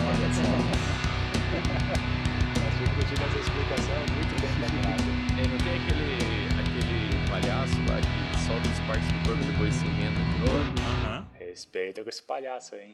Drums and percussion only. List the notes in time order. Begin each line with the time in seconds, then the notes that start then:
0.14 snare
0.44 snare
0.59 snare
0.73 kick, crash
1.04 kick
1.34 snare, ride bell
1.65 kick
1.80 kick
1.95 kick, ride bell
2.25 kick
2.41 kick
2.55 snare, ride bell
2.86 kick
3.01 kick
3.16 kick, ride bell
3.47 kick
3.77 snare, ride bell
4.08 kick
4.23 kick
4.38 kick, ride bell
4.68 kick
4.83 kick
4.98 snare, ride bell
5.29 kick
5.44 kick
5.60 kick, ride bell
5.90 kick
6.20 snare, ride bell
6.51 kick
6.66 kick
6.81 kick, ride bell
7.12 kick
7.27 kick
7.43 snare, ride bell
7.73 kick
7.88 kick
8.03 kick, ride bell
8.34 kick
8.64 snare, ride bell
8.94 kick
9.10 kick
9.25 kick, snare
9.41 snare
9.55 high tom
9.71 high tom
9.86 mid tom
10.01 mid tom
10.16 floor tom
10.32 floor tom
10.47 kick, snare
10.77 kick, crash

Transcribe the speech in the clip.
Olha só. Eu tinha que ter tido essa explicação há muito tempo atrás, hein? É, não tem aquele, aquele palhaço lá que solta as partes do corpo e uhum. depois se emenda de novo? Uhum. Uhum. Respeita com esse palhaço, hein?